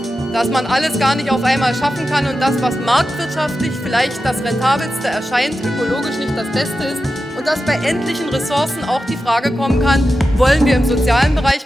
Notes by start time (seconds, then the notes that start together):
Already playing: A#3 F4 G4 A4 D5 F#6
0.04 closed hi-hat, shaker
0.18 low conga, shaker
0.29 high conga
0.43 A#3 F4 G4 A4, closed hi-hat, high bongo, shaker
0.55 closed hi-hat, shaker
0.69 high conga, shaker
0.94 A#3 F4 G4 A4, closed hi-hat, shaker
1.06 closed hi-hat, high conga, shaker
1.19 shaker
1.31 A#3 F4 G4 A4, high bongo
1.45 closed hi-hat, high conga, shaker
1.56 D3 B3 C#4 D4 F#4 A4 B4 C#5, closed hi-hat, shaker
1.70 shaker
1.82 high conga
1.96 A4, closed hi-hat, shaker
2.07 closed hi-hat, shaker
2.22 low conga, shaker
2.33 G#4, high conga
2.47 B3 C#4 D4 A4, closed hi-hat, high bongo, shaker
2.57 F#4, closed hi-hat, shaker
2.71 high conga, shaker
2.84 high bongo
2.97 A4, closed hi-hat, low conga, shaker
3.09 closed hi-hat, high conga, shaker
3.23 shaker
3.34 B4
3.48 closed hi-hat, high conga, shaker
3.60 G3 A3 B3 C4 E4 A4 B4, closed hi-hat, shaker
3.74 shaker
3.85 F#4, high conga
3.99 closed hi-hat, high bongo, shaker
4.11 closed hi-hat, shaker
4.25 low conga, shaker
4.36 G4, high conga
4.50 B3 C4 G4 A4, closed hi-hat, high bongo, shaker
4.62 A4, closed hi-hat, shaker
4.76 high conga, shaker
5.01 closed hi-hat, shaker
5.12 closed hi-hat, high conga, shaker
5.27 shaker
5.38 C#4 F#4 G#5, high bongo
5.52 closed hi-hat, high conga, shaker
5.63 A3 E4 F#4 B4 G#5, closed hi-hat, shaker
5.77 shaker
5.89 high conga
6.03 A4, closed hi-hat, shaker
6.14 closed hi-hat, shaker
6.28 low conga, shaker
6.39 G#4, high conga
6.53 A3 E4 F#4 G#5, closed hi-hat, high bongo, shaker
6.65 F#4, closed hi-hat, shaker
6.78 high conga, shaker
6.91 high bongo
7.04 A4, closed hi-hat, low conga, shaker
7.16 closed hi-hat, high conga, shaker
7.30 shaker
7.41 A#3 D4 F4 G4 A4
7.55 closed hi-hat, high conga, shaker
7.67 A#3 F4 G4 A4, closed hi-hat, shaker
7.81 closed hi-hat, shaker
7.86 A4
7.92 G4, high conga
8.06 closed hi-hat, high bongo, shaker
8.17 closed hi-hat, shaker
8.31 closed hi-hat, low conga, shaker
8.43 A4, high conga
8.56 A#3 F4 G4 A4, closed hi-hat, high bongo, shaker
8.68 G4, closed hi-hat, shaker
8.82 high conga, shaker
8.94 A#4
9.08 A#3 F4 G4 A4, closed hi-hat, shaker
9.45 A#3 F4 G4 A4
9.70 B3 C#4 D4 A4 C#5 F#5, kick, closed hi-hat, crash, impact, high bongo, high conga, shaker
9.84 shaker
9.96 B1, open hi-hat, high bongo
10.09 closed hi-hat, high conga, shaker
10.21 finger snap, kick, closed hi-hat, shaker
10.35 B1, high bongo, shaker
10.46 B1, open hi-hat, high conga, low conga
10.60 B3 C#4 D4 A4, closed hi-hat, high bongo, shaker
10.72 kick, closed hi-hat, shaker
10.86 shaker
10.97 B1, open hi-hat, high bongo, high conga
11.11 closed hi-hat, shaker
11.22 finger snap, kick, closed hi-hat, high bongo, shaker
11.36 high conga, shaker
11.48 B1, open hi-hat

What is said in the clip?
dass man alles gar nicht auf einmal schaffen kann und das, was marktwirtschaftlich vielleicht das rentabelste erscheint, ökologisch nicht das Beste ist und dass bei endlichen Ressourcen auch die Frage kommen kann, wollen wir im sozialen Bereich